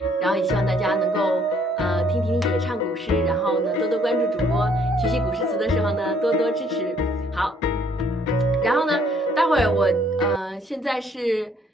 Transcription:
0.00 0.21 D#4 medium
0.00 0.21 E4 medium
0.00 0.21 A#4 medium
0.00 0.20 C#5 loud
0.00 0.49 C#5 loud
0.21 0.48 D#4 soft
0.21 0.49 E4 soft
0.21 0.49 C#5 soft
0.49 0.73 B1 medium
0.49 0.85 D#4 medium
0.49 0.85 F#4 medium
0.49 0.85 A#4 medium
0.49 0.85 B4 medium
0.49 1.53 D#5 loud
0.86 1.14 D#4 soft
0.86 1.14 F#4 soft
0.86 1.14 B4 soft
1.15 1.51 D#4 medium
1.15 1.51 F#4 medium
1.15 1.50 A#4 medium
1.15 1.50 B4 medium
1.51 1.79 F#4 soft
1.51 1.79 B4 medium
1.51 1.81 E5 loud
1.78 2.63 F#2 medium
1.78 2.44 D#4 medium
1.78 2.43 F#4 medium
1.78 2.42 A#4 medium
1.78 2.44 B4 medium
1.78 2.80 D#5 medium
2.43 2.80 D#4 medium
2.43 2.80 F#4 medium
2.43 2.79 A#4 medium
2.43 2.79 B4 medium
2.80 3.08 D#4 soft
2.80 3.09 F#4 soft
2.80 3.08 B4 medium
3.09 3.32 E2 loud
3.09 3.45 D#4 medium
3.09 3.45 E4 medium
3.09 3.45 G#4 medium
3.09 3.45 B4 medium
3.09 3.49 C#5 medium
3.47 3.74 D#4 soft
3.47 3.74 E4 soft
3.47 3.74 B4 medium
3.47 3.64 B4 medium
3.63 3.75 D#5 medium
3.74 4.11 D#4 medium
3.74 4.10 E4 medium
3.74 4.10 G#4 medium
3.74 4.09 B4 medium
3.74 4.44 D#5 loud
4.11 4.38 D#4 soft
4.11 4.39 E4 soft
4.11 4.38 B4 medium
4.39 5.23 B1 medium
4.39 5.04 D#4 medium
4.39 5.03 E4 medium
4.39 5.04 G#4 medium
4.39 5.04 B4 medium
4.39 4.94 F#5 loud
4.92 5.45 E5 medium
5.04 5.40 E4 medium
5.04 5.40 G#4 medium
5.04 5.39 B4 medium
5.40 5.68 D#4 soft
5.40 5.68 E4 soft
5.40 5.68 B4 medium
5.40 5.70 C#5 medium
5.69 5.92 F#2 medium
5.69 6.04 D#4 medium
5.69 6.04 E4 medium
5.69 6.04 G#4 medium
5.69 6.03 A#4 medium
5.69 7.59 D#5 loud
6.04 6.32 D#4 soft
6.04 6.32 E4 soft
6.04 6.32 A#4 soft
6.32 6.69 D#4 medium
6.32 6.69 E4 medium
6.32 6.69 G#4 medium
6.32 6.68 A#4 medium
6.70 6.97 D#4 soft
6.70 6.97 E4 medium
6.70 6.97 A#4 medium
6.97 7.40 C#2 medium
6.97 7.62 D#4 medium
6.97 7.61 E4 medium
6.97 7.61 G#4 medium
6.97 7.63 A#4 medium
7.62 7.95 G#1 medium
7.62 7.99 D#4 medium
7.62 7.98 E4 medium
7.62 7.98 G#4 medium
7.62 7.97 A#4 loud
7.98 8.24 A#1 medium
7.98 8.26 D#4 soft
7.98 8.27 E4 soft
7.98 8.25 A#4 medium
8.26 8.52 B1 medium
8.26 8.62 D#4 medium
8.26 8.62 F#4 medium
8.26 8.63 A#4 medium
8.26 8.60 B4 medium
8.31 8.68 C#5 medium
8.62 8.89 D#4 soft
8.62 8.90 F#4 soft
8.62 8.90 B4 soft
8.67 8.82 B4 medium
8.80 8.95 D#5 medium
8.90 9.28 D#4 medium
8.90 9.26 F#4 medium
8.90 9.27 A#4 medium
8.90 9.25 B4 medium
8.94 9.32 C#5 medium
9.26 9.54 D#4 soft
9.26 9.55 F#4 soft
9.26 9.55 B4 soft
9.31 10.36 B4 loud
9.56 10.36 F#2 medium
9.56 10.20 D#4 medium
9.56 10.20 F#4 medium
9.56 10.20 B4 medium
10.20 10.36 D#4 medium
10.20 10.36 F#4 loud
10.20 10.36 B4 loud

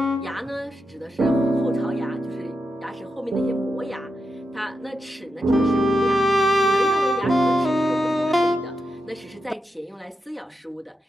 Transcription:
0.00 1.16 F#2 soft
0.00 1.17 C#3 soft
0.00 1.19 F3 soft
0.00 1.20 G#3 soft
0.00 1.18 A#3 soft
0.00 0.15 C#4 medium
0.00 1.22 D#4 soft
1.19 5.42 C3 medium
1.19 3.30 G3 medium
1.19 5.45 A#3 medium
1.19 5.45 C#4 medium
1.19 5.45 E4 medium
3.31 5.44 G3 soft
3.31 5.46 C4 medium
5.42 9.53 F2 medium
5.42 7.21 C3 soft
5.42 9.53 G#3 soft
5.48 9.53 A#3 medium
5.48 9.53 D#4 soft
5.52 9.53 G4 medium
5.52 7.23 G4 loud
7.23 9.53 C3 soft
7.23 9.53 G3 soft
7.23 9.53 C4 soft
7.23 9.53 F4 soft
7.29 7.67 F4 medium
7.65 8.33 D#4 medium
8.33 8.53 F4 medium

